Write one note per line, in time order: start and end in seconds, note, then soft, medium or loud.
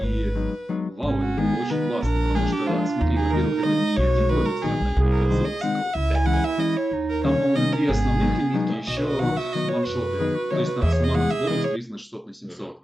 0.01 0.45 G#1 medium
0.01 0.70 B4 medium
0.35 0.53 F#3 soft
0.35 0.53 G#3 soft
0.35 0.53 B3 soft
0.35 0.54 D#4 medium
0.69 0.87 F#3 medium
0.69 0.87 G#3 soft
0.69 0.87 B3 soft
0.69 0.87 D#4 medium
1.03 1.47 G#1 loud
1.03 1.40 C#4 medium
1.21 1.39 F#4 medium
1.37 1.54 D#3 medium
1.37 1.54 G#3 medium
1.37 1.55 B3 medium
1.37 2.06 B3 medium
1.37 1.55 D#4 medium
1.37 1.71 G#4 medium
1.70 1.87 D#3 medium
1.70 1.87 G#3 soft
1.70 1.87 B3 soft
1.70 1.88 D#4 medium
1.70 2.02 B4 medium
2.02 2.45 A#1 medium
2.02 3.02 D4 medium
2.02 2.37 A#4 medium
2.35 2.53 F3 medium
2.35 2.53 G#3 medium
2.35 2.53 A#3 soft
2.35 2.53 D4 medium
2.35 2.54 G#4 medium
2.53 2.69 G4 medium
2.67 2.86 F3 medium
2.67 2.86 G#3 medium
2.67 2.86 A#3 medium
2.67 3.00 F4 medium
2.71 2.86 D4 medium
3.00 3.43 D#2 loud
3.00 3.98 D#4 loud
3.16 3.32 G#4 medium
3.31 3.50 D#3 medium
3.31 3.49 G#3 medium
3.31 3.50 A#3 medium
3.31 3.50 D#4 medium
3.31 3.65 A#4 medium
3.63 3.82 D#3 medium
3.63 3.82 G#3 medium
3.63 3.82 A#3 soft
3.63 3.83 D#4 medium
3.63 3.98 D#5 medium
3.96 4.41 B1 medium
3.96 4.77 F#4 loud
3.96 4.31 C#5 medium
4.29 4.48 D#3 soft
4.29 4.48 F#3 soft
4.29 4.48 B3 soft
4.29 4.48 D#4 medium
4.29 4.47 B4 medium
4.46 4.63 A#4 medium
4.62 4.79 A#1 medium
4.62 4.81 D#3 medium
4.62 4.81 F#3 soft
4.62 4.81 B3 medium
4.62 4.81 D#4 medium
4.62 4.96 G#4 medium
4.80 4.96 B1 medium
4.97 5.40 C2 loud
4.97 5.66 G#4 loud
5.12 5.26 A#4 medium
5.27 5.47 D#3 medium
5.27 5.47 G#3 soft
5.27 5.47 C4 medium
5.27 5.46 C5 medium
5.31 5.47 D#4 medium
5.45 5.63 D#5 medium
5.61 5.79 D#3 medium
5.61 5.80 G#3 medium
5.61 5.80 C4 soft
5.61 5.80 D#4 medium
5.61 5.95 F#5 medium
5.94 6.37 C#2 medium
5.94 6.95 E4 medium
5.94 6.16 E5 medium
6.15 6.27 G#5 medium
6.25 6.43 E3 medium
6.25 6.43 G#3 medium
6.25 6.43 C#4 medium
6.25 6.43 E4 medium
6.25 6.35 F#5 loud
6.33 6.46 F#5 loud
6.33 6.37 G#5 medium
6.44 6.61 E5 loud
6.58 6.75 E3 medium
6.58 6.75 G#3 medium
6.58 6.75 C#4 medium
6.58 6.75 E4 medium
6.58 6.78 D#5 medium
6.77 6.92 C#5 medium
6.91 7.33 D#2 medium
6.91 7.25 D#4 medium
7.09 7.23 A#4 medium
7.24 7.40 D#3 medium
7.24 7.40 G3 soft
7.24 7.41 A#3 medium
7.24 7.91 C#4 medium
7.24 7.41 D#4 medium
7.24 7.57 C#5 medium
7.56 7.72 D#3 medium
7.56 7.73 G3 medium
7.56 7.73 A#3 medium
7.56 7.73 D#4 medium
7.56 7.74 D#5 medium
7.72 7.90 A#4 medium
7.89 8.31 G#1 loud
7.89 8.21 B3 medium
7.89 8.71 G#4 medium
8.21 8.37 F#3 medium
8.21 8.38 G#3 medium
8.21 8.38 B3 soft
8.21 8.69 B3 medium
8.21 8.38 D#4 medium
8.54 8.71 F#3 medium
8.54 8.71 G#3 medium
8.54 8.71 B3 medium
8.54 8.71 D#4 medium
8.87 9.30 B1 medium
8.87 10.15 F#4 medium
8.87 8.98 D#5 medium
8.97 9.09 B4 medium
8.97 8.99 C#5 medium
9.08 9.21 D#5 medium
9.19 9.37 D#3 medium
9.19 9.37 F#3 soft
9.19 9.38 B3 medium
9.19 9.38 D#4 medium
9.19 9.39 F#5 medium
9.37 9.54 E5 medium
9.53 9.71 D#3 medium
9.53 9.71 F#3 medium
9.53 9.71 B3 medium
9.53 9.71 D#4 medium
9.53 9.70 D#5 medium
9.69 9.87 C#5 medium
9.86 10.29 F#2 medium
9.86 10.52 B4 medium
10.19 10.36 D#3 medium
10.19 10.36 F#3 soft
10.19 10.36 B3 medium
10.19 10.36 D#4 medium
10.19 10.37 G#4 medium
10.35 10.85 F#4 medium
10.50 10.68 D#3 medium
10.50 10.67 F#3 medium
10.50 10.68 B3 soft
10.50 10.68 D#4 medium
10.50 10.66 C#5 medium
10.67 10.83 B4 medium
10.82 11.25 E2 medium
10.82 11.76 G#4 loud
10.82 10.94 E5 medium
10.92 11.05 C#5 medium
11.04 11.16 D#5 medium
11.15 11.32 E3 medium
11.15 11.32 G#3 medium
11.15 11.32 B3 medium
11.15 11.33 E4 medium
11.15 11.32 F#5 loud
11.30 11.49 E5 loud
11.47 11.65 E3 medium
11.47 11.65 G#3 soft
11.47 11.65 B3 medium
11.47 11.66 E4 medium
11.47 11.66 D#5 loud
11.64 11.76 C#5 medium